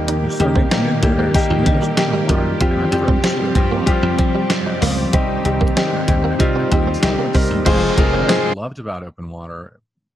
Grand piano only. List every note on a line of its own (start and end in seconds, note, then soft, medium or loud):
0.00 0.27 G3 medium
0.00 0.27 A#3 medium
0.00 0.27 D#4 medium
0.00 0.27 G4 medium
0.39 0.64 G3 medium
0.39 0.65 A#3 medium
0.39 0.65 D#4 medium
0.39 0.65 G4 medium
0.71 0.96 G3 medium
0.71 0.96 A#3 medium
0.71 0.96 D#4 medium
0.71 0.96 G4 medium
1.03 1.27 G3 medium
1.03 1.28 A#3 medium
1.03 1.28 D#4 medium
1.03 1.28 G4 medium
1.34 1.59 G3 loud
1.34 1.59 A#3 medium
1.34 1.59 D#4 loud
1.34 1.60 G4 loud
1.65 1.91 G3 medium
1.65 1.91 A#3 medium
1.65 1.91 D#4 medium
1.65 1.91 G4 medium
1.97 2.22 G3 medium
1.97 2.22 A#3 medium
1.97 2.23 D#4 medium
1.97 2.23 G4 medium
2.29 2.54 G3 medium
2.29 2.54 A#3 medium
2.29 2.54 D#4 medium
2.29 2.54 F4 medium
2.60 2.85 G3 medium
2.60 2.85 C4 medium
2.60 2.86 F4 medium
2.60 2.86 G4 loud
2.92 3.17 G3 medium
2.92 3.17 C4 medium
2.92 3.17 F4 medium
2.92 3.17 G4 medium
3.23 3.48 G3 medium
3.23 3.48 C4 medium
3.23 3.49 F4 medium
3.23 3.49 G4 medium
3.55 3.80 G3 medium
3.55 3.80 C4 medium
3.55 3.80 F4 medium
3.55 3.80 G4 medium
3.86 4.11 G3 loud
3.86 4.12 C4 loud
3.86 4.12 F4 loud
3.86 4.12 G4 loud
4.18 4.43 G3 medium
4.18 4.43 C4 medium
4.18 4.43 F4 medium
4.18 4.44 G4 medium
4.50 4.65 C5 medium
4.66 4.81 D#5 medium
4.82 4.97 F5 medium
4.97 5.28 C5 medium
5.13 5.38 G3 medium
5.13 5.38 C4 medium
5.13 5.38 D#4 medium
5.13 5.38 G4 loud
5.44 5.69 G3 medium
5.44 5.70 C4 medium
5.44 5.70 D#4 medium
5.44 5.70 G4 medium
5.76 6.01 G3 medium
5.76 6.01 C4 medium
5.76 6.01 D#4 medium
5.76 6.02 G4 medium
6.07 6.32 G3 medium
6.07 6.33 C4 medium
6.07 6.33 D#4 medium
6.07 6.33 G4 medium
6.39 6.64 G3 loud
6.39 6.64 C4 loud
6.39 6.65 D#4 loud
6.39 6.65 F4 loud
6.71 6.96 G3 medium
6.71 6.96 C4 medium
6.71 6.96 D#4 medium
6.71 6.96 G4 medium
7.02 7.27 G3 medium
7.02 7.28 C4 medium
7.02 7.28 D#4 medium
7.02 7.28 G4 medium
7.34 7.59 G3 medium
7.34 7.59 C4 medium
7.34 7.59 D#4 medium
7.34 7.59 A#4 medium
7.65 7.90 G#3 loud
7.65 7.91 C4 loud
7.65 7.91 F4 medium
7.65 7.91 G#4 loud
7.65 7.91 C5 loud
7.97 8.22 G#3 medium
7.97 8.22 C4 medium
7.97 8.22 F4 medium
7.97 8.22 G#4 medium
7.97 8.23 A#4 medium
8.28 8.54 G#3 loud
8.28 8.54 C4 loud
8.28 8.54 F4 medium
8.28 8.54 G#4 medium
8.28 8.54 C5 loud